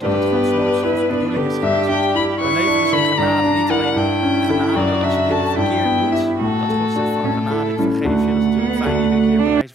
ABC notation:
X:1
M:6/8
L:1/8
Q:3/8=75
K:G
V:1 name="Violin"
B4- B z | [K:D] e g b c'2 b | _b2 f g3 | d e a g2 e |
A4- A z | f6 |]
V:2 name="Cello"
G3 E D G- | [K:D] G3 E3 | D3 E3 | F3 E3 |
F3 C E G, | A,2 B, A,2 D |]
V:3 name="Grand piano"
G,, B, D B B, D, | [K:D] G,, D E B D D, | G,, D [E_B] G,, C [EA] | F,, D [FA] G,, B, [EG] |
A,, A, [DF] A,, A, [CE] | [D,,A,DF]3 [D,,A,DF]3 |]